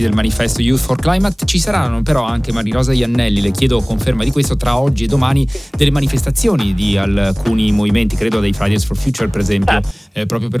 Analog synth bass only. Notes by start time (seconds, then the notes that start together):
0.02 F#2
0.24 C#2
0.45 F#1
0.67 F#1
0.77 A1
0.99 F#1
1.20 F#1
1.63 F#1
1.75 F#2
2.07 F#1
2.39 F#1
2.50 F#1
2.71 F#1
2.93 F#1
3.36 F#1
3.47 F#2
3.69 C#2
3.91 F#1
4.12 F#1
4.22 A1
4.44 F#1
4.66 F#1
5.09 F#1
5.20 F#2
6.06 G#1
6.17 G1
6.38 G1
6.82 G1
6.93 G2
7.14 D1
7.36 G1
7.57 G1
7.68 A#1
7.89 G1
8.11 G1
8.54 G1
8.65 G2
8.97 G1
9.30 G1
9.40 G1
9.62 G1
9.84 G1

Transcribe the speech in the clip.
del manifesto Youth for Climate. Ci saranno però anche Marirosa Iannelli, le chiedo conferma di questo, tra oggi e domani delle manifestazioni di alcuni movimenti, credo dei Fridays for Future per esempio, eh, proprio per